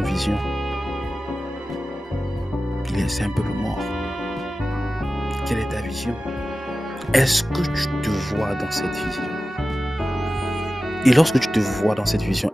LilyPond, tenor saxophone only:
\new Staff \with { instrumentName = "Tenor saxophone" } { \time 6/8 \key cis \phrygian \tempo 4. = 48 gis'2 r4 | r4. eis'4 fis'8 | gis'4 r8 cis'4 r8 | d'4 fis'4. a'8 |
gis'4 fis'8 fis'4 r8 | }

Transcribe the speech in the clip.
vision, il est, un peuple mort. Quelle est ta vision? Est-ce que tu te vois dans cette vision? Et lorsque tu te vois dans cette vision,